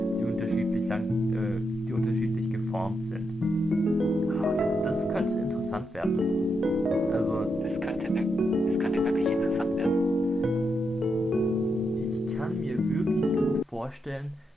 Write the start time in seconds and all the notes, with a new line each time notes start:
Already playing: F#3 A3 C#4 E4 F#4 A4 C#5
0.51 F#3 A#3 E4
1.10 B2 A3 E4
1.97 B2 A3 E4
3.41 E3 G#3 D#4
3.72 G#3 E4
3.87 B3 G#4
4.00 D#4 B4
4.44 F#4 D#5
4.59 G#4 E5
5.18 G3 A#3 F4
6.04 F#3 A3 E4 F#4
6.19 C#4 A4
6.63 D#4 B4
6.85 D#5
6.91 E4 C#5
8.10 F#3 A3 E4
8.39 A3 F#4
8.53 C#4 A4
8.97 C#4 A4
9.26 E4 C#5
9.84 F#3 A#3 C#4 E4 A#4
10.44 B2 A3 E4 B4
11.02 E4 A4
11.32 A3 F#4
12.78 E3 G#3 D#4
13.07 A3 F#4
13.23 C#4 A4
13.37 B3 G#4